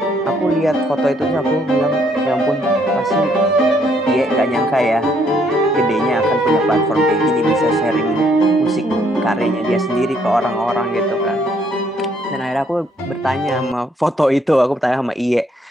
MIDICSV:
0, 0, Header, 1, 5, 480
1, 0, Start_track
1, 0, Tempo, 475059
1, 741, Time_signature, 4, 2, 24, 8
1, 3136, Tempo, 482703
1, 8416, Tempo, 494234
1, 9856, Tempo, 520833
1, 12256, Tempo, 490998
1, 13445, End_track
2, 0, Start_track
2, 0, Title_t, "Violin"
2, 0, Program_c, 0, 40
2, 11, Note_on_c, 0, 82, 51
2, 92, Note_off_c, 0, 82, 0
2, 258, Note_on_c, 0, 82, 56
2, 339, Note_off_c, 0, 82, 0
2, 503, Note_on_c, 0, 82, 53
2, 584, Note_off_c, 0, 82, 0
2, 739, Note_on_c, 0, 79, 60
2, 820, Note_off_c, 0, 79, 0
2, 986, Note_on_c, 0, 79, 50
2, 1067, Note_off_c, 0, 79, 0
2, 1217, Note_on_c, 0, 79, 57
2, 1298, Note_off_c, 0, 79, 0
2, 1465, Note_on_c, 0, 79, 57
2, 1546, Note_off_c, 0, 79, 0
2, 1703, Note_on_c, 0, 79, 62
2, 1784, Note_off_c, 0, 79, 0
2, 1945, Note_on_c, 0, 79, 56
2, 2026, Note_off_c, 0, 79, 0
2, 2192, Note_on_c, 0, 79, 61
2, 2273, Note_off_c, 0, 79, 0
2, 2420, Note_on_c, 0, 79, 60
2, 2501, Note_off_c, 0, 79, 0
2, 2652, Note_on_c, 0, 79, 62
2, 2733, Note_off_c, 0, 79, 0
2, 2897, Note_on_c, 0, 79, 55
2, 2978, Note_off_c, 0, 79, 0
2, 3143, Note_on_c, 0, 79, 65
2, 3223, Note_off_c, 0, 79, 0
2, 3381, Note_on_c, 0, 79, 61
2, 3461, Note_off_c, 0, 79, 0
2, 3629, Note_on_c, 0, 79, 70
2, 3709, Note_off_c, 0, 79, 0
2, 3866, Note_on_c, 0, 79, 61
2, 3946, Note_off_c, 0, 79, 0
2, 4094, Note_on_c, 0, 79, 65
2, 4174, Note_off_c, 0, 79, 0
2, 4325, Note_on_c, 0, 79, 59
2, 4405, Note_off_c, 0, 79, 0
2, 4568, Note_on_c, 0, 83, 70
2, 4647, Note_off_c, 0, 83, 0
2, 4804, Note_on_c, 0, 83, 59
2, 4883, Note_off_c, 0, 83, 0
2, 5056, Note_on_c, 0, 83, 70
2, 5136, Note_off_c, 0, 83, 0
2, 5288, Note_on_c, 0, 83, 64
2, 5368, Note_off_c, 0, 83, 0
2, 5530, Note_on_c, 0, 83, 64
2, 5609, Note_off_c, 0, 83, 0
2, 5774, Note_on_c, 0, 83, 57
2, 5854, Note_off_c, 0, 83, 0
2, 6016, Note_on_c, 0, 83, 60
2, 6096, Note_off_c, 0, 83, 0
2, 6243, Note_on_c, 0, 83, 61
2, 6323, Note_off_c, 0, 83, 0
2, 6483, Note_on_c, 0, 84, 68
2, 6563, Note_off_c, 0, 84, 0
2, 6726, Note_on_c, 0, 84, 56
2, 6805, Note_off_c, 0, 84, 0
2, 6956, Note_on_c, 0, 84, 67
2, 7036, Note_off_c, 0, 84, 0
2, 7201, Note_on_c, 0, 84, 60
2, 7280, Note_off_c, 0, 84, 0
2, 7441, Note_on_c, 0, 84, 63
2, 7520, Note_off_c, 0, 84, 0
2, 7683, Note_on_c, 0, 84, 56
2, 7763, Note_off_c, 0, 84, 0
2, 7914, Note_on_c, 0, 84, 56
2, 7994, Note_off_c, 0, 84, 0
2, 8157, Note_on_c, 0, 84, 56
2, 8237, Note_off_c, 0, 84, 0
2, 8404, Note_on_c, 0, 84, 58
2, 8482, Note_off_c, 0, 84, 0
2, 8651, Note_on_c, 0, 84, 49
2, 8728, Note_off_c, 0, 84, 0
2, 8890, Note_on_c, 0, 84, 57
2, 8968, Note_off_c, 0, 84, 0
2, 9135, Note_on_c, 0, 84, 56
2, 9212, Note_off_c, 0, 84, 0
2, 9368, Note_on_c, 0, 84, 57
2, 9445, Note_off_c, 0, 84, 0
2, 9609, Note_on_c, 0, 84, 50
2, 9687, Note_off_c, 0, 84, 0
2, 9852, Note_on_c, 0, 84, 50
2, 9926, Note_off_c, 0, 84, 0
2, 10081, Note_on_c, 0, 84, 48
2, 10155, Note_off_c, 0, 84, 0
2, 10333, Note_on_c, 0, 84, 52
2, 10406, Note_off_c, 0, 84, 0
2, 10580, Note_on_c, 0, 84, 44
2, 10654, Note_off_c, 0, 84, 0
2, 10818, Note_on_c, 0, 84, 46
2, 10892, Note_off_c, 0, 84, 0
2, 11055, Note_on_c, 0, 84, 47
2, 11129, Note_off_c, 0, 84, 0
2, 11299, Note_on_c, 0, 83, 54
2, 11372, Note_off_c, 0, 83, 0
2, 11531, Note_on_c, 0, 83, 48
2, 11605, Note_off_c, 0, 83, 0
2, 11773, Note_on_c, 0, 83, 47
2, 11847, Note_off_c, 0, 83, 0
2, 12016, Note_on_c, 0, 83, 47
2, 12090, Note_off_c, 0, 83, 0
2, 12738, Note_on_c, 0, 77, 58
2, 12816, Note_off_c, 0, 77, 0
2, 12974, Note_on_c, 0, 79, 54
2, 13212, Note_on_c, 0, 84, 64
2, 13227, Note_off_c, 0, 79, 0
2, 13445, Note_off_c, 0, 84, 0
2, 13445, End_track
3, 0, Start_track
3, 0, Title_t, "Violin"
3, 0, Program_c, 1, 40
3, 6, Note_on_c, 1, 74, 52
3, 87, Note_off_c, 1, 74, 0
3, 261, Note_on_c, 1, 74, 52
3, 342, Note_off_c, 1, 74, 0
3, 510, Note_on_c, 1, 74, 52
3, 591, Note_off_c, 1, 74, 0
3, 750, Note_on_c, 1, 75, 63
3, 830, Note_off_c, 1, 75, 0
3, 987, Note_on_c, 1, 75, 57
3, 1067, Note_off_c, 1, 75, 0
3, 1235, Note_on_c, 1, 75, 57
3, 1316, Note_off_c, 1, 75, 0
3, 1466, Note_on_c, 1, 75, 56
3, 1547, Note_off_c, 1, 75, 0
3, 1709, Note_on_c, 1, 75, 60
3, 1790, Note_off_c, 1, 75, 0
3, 1943, Note_on_c, 1, 75, 60
3, 2024, Note_off_c, 1, 75, 0
3, 2186, Note_on_c, 1, 75, 56
3, 2267, Note_off_c, 1, 75, 0
3, 2419, Note_on_c, 1, 75, 54
3, 2500, Note_off_c, 1, 75, 0
3, 2657, Note_on_c, 1, 77, 67
3, 2738, Note_off_c, 1, 77, 0
3, 2898, Note_on_c, 1, 77, 58
3, 2979, Note_off_c, 1, 77, 0
3, 3132, Note_on_c, 1, 77, 65
3, 3212, Note_off_c, 1, 77, 0
3, 3373, Note_on_c, 1, 77, 59
3, 3453, Note_off_c, 1, 77, 0
3, 3609, Note_on_c, 1, 75, 62
3, 3689, Note_off_c, 1, 75, 0
3, 3841, Note_on_c, 1, 75, 64
3, 3920, Note_off_c, 1, 75, 0
3, 4090, Note_on_c, 1, 75, 64
3, 4169, Note_off_c, 1, 75, 0
3, 4329, Note_on_c, 1, 75, 66
3, 4409, Note_off_c, 1, 75, 0
3, 4561, Note_on_c, 1, 79, 76
3, 4641, Note_off_c, 1, 79, 0
3, 4802, Note_on_c, 1, 79, 66
3, 4882, Note_off_c, 1, 79, 0
3, 5045, Note_on_c, 1, 79, 66
3, 5124, Note_off_c, 1, 79, 0
3, 5284, Note_on_c, 1, 79, 59
3, 5364, Note_off_c, 1, 79, 0
3, 5520, Note_on_c, 1, 79, 62
3, 5600, Note_off_c, 1, 79, 0
3, 5760, Note_on_c, 1, 79, 64
3, 5839, Note_off_c, 1, 79, 0
3, 6002, Note_on_c, 1, 79, 60
3, 6081, Note_off_c, 1, 79, 0
3, 6237, Note_on_c, 1, 79, 60
3, 6316, Note_off_c, 1, 79, 0
3, 6481, Note_on_c, 1, 79, 72
3, 6561, Note_off_c, 1, 79, 0
3, 6719, Note_on_c, 1, 79, 65
3, 6799, Note_off_c, 1, 79, 0
3, 6969, Note_on_c, 1, 79, 62
3, 7048, Note_off_c, 1, 79, 0
3, 7206, Note_on_c, 1, 79, 57
3, 7286, Note_off_c, 1, 79, 0
3, 7442, Note_on_c, 1, 79, 58
3, 7522, Note_off_c, 1, 79, 0
3, 7696, Note_on_c, 1, 79, 61
3, 7775, Note_off_c, 1, 79, 0
3, 7928, Note_on_c, 1, 79, 52
3, 8007, Note_off_c, 1, 79, 0
3, 8177, Note_on_c, 1, 79, 57
3, 8256, Note_off_c, 1, 79, 0
3, 8418, Note_on_c, 1, 80, 69
3, 8495, Note_off_c, 1, 80, 0
3, 8651, Note_on_c, 1, 80, 59
3, 8729, Note_off_c, 1, 80, 0
3, 8892, Note_on_c, 1, 80, 60
3, 8970, Note_off_c, 1, 80, 0
3, 9129, Note_on_c, 1, 80, 49
3, 9206, Note_off_c, 1, 80, 0
3, 9376, Note_on_c, 1, 75, 51
3, 9453, Note_off_c, 1, 75, 0
3, 9606, Note_on_c, 1, 75, 54
3, 9683, Note_off_c, 1, 75, 0
3, 9858, Note_on_c, 1, 75, 45
3, 9932, Note_off_c, 1, 75, 0
3, 10086, Note_on_c, 1, 75, 46
3, 10160, Note_off_c, 1, 75, 0
3, 10328, Note_on_c, 1, 75, 58
3, 10401, Note_off_c, 1, 75, 0
3, 10575, Note_on_c, 1, 75, 47
3, 10649, Note_off_c, 1, 75, 0
3, 10814, Note_on_c, 1, 74, 64
3, 10933, Note_on_c, 1, 75, 52
3, 10946, Note_off_c, 1, 74, 0
3, 11049, Note_off_c, 1, 75, 0
3, 11054, Note_on_c, 1, 77, 62
3, 11294, Note_on_c, 1, 79, 64
3, 11308, Note_off_c, 1, 77, 0
3, 11412, Note_off_c, 1, 79, 0
3, 11418, Note_on_c, 1, 80, 57
3, 11526, Note_off_c, 1, 80, 0
3, 11531, Note_on_c, 1, 83, 63
3, 11605, Note_off_c, 1, 83, 0
3, 11770, Note_on_c, 1, 79, 61
3, 11820, Note_off_c, 1, 79, 0
3, 11899, Note_on_c, 1, 84, 64
3, 12009, Note_on_c, 1, 83, 52
3, 12023, Note_off_c, 1, 84, 0
3, 12250, Note_off_c, 1, 83, 0
3, 12730, Note_on_c, 1, 65, 52
3, 12808, Note_off_c, 1, 65, 0
3, 12974, Note_on_c, 1, 67, 46
3, 13213, Note_on_c, 1, 72, 55
3, 13228, Note_off_c, 1, 67, 0
3, 13445, Note_off_c, 1, 72, 0
3, 13445, End_track
4, 0, Start_track
4, 0, Title_t, "Cello"
4, 0, Program_c, 2, 42
4, 21, Note_on_c, 2, 67, 77
4, 257, Note_off_c, 2, 67, 0
4, 264, Note_on_c, 2, 65, 81
4, 380, Note_off_c, 2, 65, 0
4, 388, Note_on_c, 2, 63, 75
4, 507, Note_on_c, 2, 62, 73
4, 522, Note_off_c, 2, 63, 0
4, 744, Note_off_c, 2, 62, 0
4, 1222, Note_on_c, 2, 65, 85
4, 1270, Note_off_c, 2, 65, 0
4, 1342, Note_on_c, 2, 67, 61
4, 1390, Note_off_c, 2, 67, 0
4, 1454, Note_on_c, 2, 70, 81
4, 1535, Note_off_c, 2, 70, 0
4, 1696, Note_on_c, 2, 72, 85
4, 1823, Note_on_c, 2, 74, 83
4, 1838, Note_off_c, 2, 72, 0
4, 1930, Note_on_c, 2, 75, 90
4, 1945, Note_off_c, 2, 74, 0
4, 2171, Note_on_c, 2, 72, 87
4, 2186, Note_off_c, 2, 75, 0
4, 2291, Note_on_c, 2, 77, 84
4, 2306, Note_off_c, 2, 72, 0
4, 2409, Note_on_c, 2, 75, 80
4, 2424, Note_off_c, 2, 77, 0
4, 2641, Note_off_c, 2, 75, 0
4, 2647, Note_on_c, 2, 74, 106
4, 2781, Note_on_c, 2, 72, 92
4, 2796, Note_off_c, 2, 74, 0
4, 2898, Note_on_c, 2, 71, 90
4, 2913, Note_off_c, 2, 72, 0
4, 3135, Note_on_c, 2, 74, 102
4, 3150, Note_off_c, 2, 71, 0
4, 3261, Note_on_c, 2, 72, 90
4, 3276, Note_off_c, 2, 74, 0
4, 3378, Note_on_c, 2, 74, 101
4, 3393, Note_off_c, 2, 72, 0
4, 3620, Note_on_c, 2, 75, 109
4, 3635, Note_off_c, 2, 74, 0
4, 3730, Note_off_c, 2, 75, 0
4, 3736, Note_on_c, 2, 74, 89
4, 3783, Note_off_c, 2, 74, 0
4, 3859, Note_on_c, 2, 72, 97
4, 4087, Note_off_c, 2, 72, 0
4, 4093, Note_on_c, 2, 70, 92
4, 4140, Note_off_c, 2, 70, 0
4, 4214, Note_on_c, 2, 69, 82
4, 4330, Note_on_c, 2, 67, 85
4, 4345, Note_off_c, 2, 69, 0
4, 4567, Note_off_c, 2, 67, 0
4, 5048, Note_on_c, 2, 62, 91
4, 5095, Note_off_c, 2, 62, 0
4, 5167, Note_on_c, 2, 63, 79
4, 5277, Note_off_c, 2, 63, 0
4, 5283, Note_on_c, 2, 65, 89
4, 5524, Note_on_c, 2, 67, 97
4, 5539, Note_off_c, 2, 65, 0
4, 5655, Note_on_c, 2, 68, 90
4, 5670, Note_off_c, 2, 67, 0
4, 5766, Note_on_c, 2, 71, 91
4, 5781, Note_off_c, 2, 68, 0
4, 6002, Note_off_c, 2, 71, 0
4, 6008, Note_on_c, 2, 67, 97
4, 6057, Note_off_c, 2, 67, 0
4, 6136, Note_on_c, 2, 72, 90
4, 6246, Note_on_c, 2, 71, 93
4, 6261, Note_off_c, 2, 72, 0
4, 6493, Note_on_c, 2, 70, 106
4, 6508, Note_off_c, 2, 71, 0
4, 6612, Note_off_c, 2, 70, 0
4, 6617, Note_on_c, 2, 68, 88
4, 6664, Note_off_c, 2, 68, 0
4, 6730, Note_on_c, 2, 67, 85
4, 6810, Note_off_c, 2, 67, 0
4, 6975, Note_on_c, 2, 70, 106
4, 7092, Note_on_c, 2, 68, 82
4, 7107, Note_off_c, 2, 70, 0
4, 7216, Note_on_c, 2, 70, 95
4, 7231, Note_off_c, 2, 68, 0
4, 7452, Note_off_c, 2, 70, 0
4, 7458, Note_on_c, 2, 72, 106
4, 7574, Note_off_c, 2, 72, 0
4, 7585, Note_on_c, 2, 70, 89
4, 7702, Note_on_c, 2, 68, 93
4, 7717, Note_off_c, 2, 70, 0
4, 7932, Note_off_c, 2, 68, 0
4, 7938, Note_on_c, 2, 67, 84
4, 8053, Note_off_c, 2, 67, 0
4, 8063, Note_on_c, 2, 65, 83
4, 8109, Note_off_c, 2, 65, 0
4, 8172, Note_on_c, 2, 63, 78
4, 8409, Note_off_c, 2, 63, 0
4, 8892, Note_on_c, 2, 58, 84
4, 8939, Note_off_c, 2, 58, 0
4, 9020, Note_on_c, 2, 60, 66
4, 9136, Note_on_c, 2, 62, 73
4, 9150, Note_off_c, 2, 60, 0
4, 9363, Note_off_c, 2, 62, 0
4, 9369, Note_on_c, 2, 63, 79
4, 9484, Note_off_c, 2, 63, 0
4, 9490, Note_on_c, 2, 67, 76
4, 9863, Note_on_c, 2, 66, 68
4, 9877, Note_off_c, 2, 67, 0
4, 10175, Note_on_c, 2, 69, 78
4, 10189, Note_off_c, 2, 66, 0
4, 10326, Note_off_c, 2, 69, 0
4, 10331, Note_on_c, 2, 67, 77
4, 11750, Note_off_c, 2, 67, 0
4, 12729, Note_on_c, 2, 41, 50
4, 12808, Note_off_c, 2, 41, 0
4, 12969, Note_on_c, 2, 43, 44
4, 13047, Note_off_c, 2, 43, 0
4, 13211, Note_on_c, 2, 48, 55
4, 13445, Note_off_c, 2, 48, 0
4, 13445, End_track
5, 0, Start_track
5, 0, Title_t, "Viola"
5, 0, Program_c, 3, 41
5, 17, Note_on_c, 3, 55, 58
5, 98, Note_off_c, 3, 55, 0
5, 256, Note_on_c, 3, 55, 57
5, 337, Note_off_c, 3, 55, 0
5, 500, Note_on_c, 3, 55, 57
5, 581, Note_off_c, 3, 55, 0
5, 740, Note_on_c, 3, 60, 64
5, 821, Note_off_c, 3, 60, 0
5, 980, Note_on_c, 3, 60, 60
5, 1061, Note_off_c, 3, 60, 0
5, 1218, Note_on_c, 3, 60, 62
5, 1299, Note_off_c, 3, 60, 0
5, 1459, Note_on_c, 3, 60, 62
5, 1540, Note_off_c, 3, 60, 0
5, 1695, Note_on_c, 3, 60, 74
5, 1776, Note_off_c, 3, 60, 0
5, 1935, Note_on_c, 3, 60, 66
5, 2016, Note_off_c, 3, 60, 0
5, 2176, Note_on_c, 3, 60, 64
5, 2257, Note_off_c, 3, 60, 0
5, 2415, Note_on_c, 3, 60, 63
5, 2496, Note_off_c, 3, 60, 0
5, 2647, Note_on_c, 3, 55, 67
5, 2727, Note_off_c, 3, 55, 0
5, 2893, Note_on_c, 3, 55, 65
5, 2974, Note_off_c, 3, 55, 0
5, 3133, Note_on_c, 3, 55, 73
5, 3212, Note_off_c, 3, 55, 0
5, 3373, Note_on_c, 3, 55, 72
5, 3452, Note_off_c, 3, 55, 0
5, 3608, Note_on_c, 3, 60, 76
5, 3687, Note_off_c, 3, 60, 0
5, 3851, Note_on_c, 3, 60, 64
5, 3931, Note_off_c, 3, 60, 0
5, 4087, Note_on_c, 3, 60, 73
5, 4167, Note_off_c, 3, 60, 0
5, 4331, Note_on_c, 3, 60, 71
5, 4411, Note_off_c, 3, 60, 0
5, 4575, Note_on_c, 3, 50, 71
5, 4654, Note_off_c, 3, 50, 0
5, 4816, Note_on_c, 3, 50, 67
5, 4895, Note_off_c, 3, 50, 0
5, 5051, Note_on_c, 3, 50, 71
5, 5131, Note_off_c, 3, 50, 0
5, 5292, Note_on_c, 3, 50, 75
5, 5372, Note_off_c, 3, 50, 0
5, 5530, Note_on_c, 3, 50, 74
5, 5609, Note_off_c, 3, 50, 0
5, 5762, Note_on_c, 3, 50, 68
5, 5842, Note_off_c, 3, 50, 0
5, 6007, Note_on_c, 3, 50, 72
5, 6086, Note_off_c, 3, 50, 0
5, 6250, Note_on_c, 3, 50, 61
5, 6329, Note_off_c, 3, 50, 0
5, 6487, Note_on_c, 3, 51, 72
5, 6566, Note_off_c, 3, 51, 0
5, 6728, Note_on_c, 3, 51, 67
5, 6807, Note_off_c, 3, 51, 0
5, 6965, Note_on_c, 3, 51, 67
5, 7044, Note_off_c, 3, 51, 0
5, 7212, Note_on_c, 3, 51, 68
5, 7292, Note_off_c, 3, 51, 0
5, 7450, Note_on_c, 3, 51, 73
5, 7530, Note_off_c, 3, 51, 0
5, 7693, Note_on_c, 3, 51, 65
5, 7772, Note_off_c, 3, 51, 0
5, 7925, Note_on_c, 3, 51, 68
5, 8005, Note_off_c, 3, 51, 0
5, 8171, Note_on_c, 3, 51, 56
5, 8250, Note_off_c, 3, 51, 0
5, 8409, Note_on_c, 3, 53, 65
5, 8486, Note_off_c, 3, 53, 0
5, 8651, Note_on_c, 3, 53, 63
5, 8729, Note_off_c, 3, 53, 0
5, 8891, Note_on_c, 3, 53, 58
5, 8969, Note_off_c, 3, 53, 0
5, 9129, Note_on_c, 3, 53, 55
5, 9206, Note_off_c, 3, 53, 0
5, 9368, Note_on_c, 3, 54, 61
5, 9446, Note_off_c, 3, 54, 0
5, 9613, Note_on_c, 3, 54, 57
5, 9691, Note_off_c, 3, 54, 0
5, 9850, Note_on_c, 3, 54, 55
5, 9924, Note_off_c, 3, 54, 0
5, 10089, Note_on_c, 3, 54, 50
5, 10162, Note_off_c, 3, 54, 0
5, 10332, Note_on_c, 3, 55, 55
5, 10406, Note_off_c, 3, 55, 0
5, 10579, Note_on_c, 3, 55, 51
5, 10652, Note_off_c, 3, 55, 0
5, 10821, Note_on_c, 3, 55, 56
5, 10895, Note_off_c, 3, 55, 0
5, 11063, Note_on_c, 3, 55, 52
5, 11137, Note_off_c, 3, 55, 0
5, 11297, Note_on_c, 3, 55, 58
5, 11371, Note_off_c, 3, 55, 0
5, 11534, Note_on_c, 3, 55, 50
5, 11608, Note_off_c, 3, 55, 0
5, 11777, Note_on_c, 3, 55, 53
5, 11850, Note_off_c, 3, 55, 0
5, 12019, Note_on_c, 3, 55, 46
5, 12093, Note_off_c, 3, 55, 0
5, 12734, Note_on_c, 3, 65, 50
5, 12971, Note_on_c, 3, 67, 44
5, 12986, Note_off_c, 3, 65, 0
5, 13203, Note_off_c, 3, 67, 0
5, 13209, Note_on_c, 3, 72, 54
5, 13287, Note_off_c, 3, 72, 0
5, 13445, End_track
0, 0, End_of_file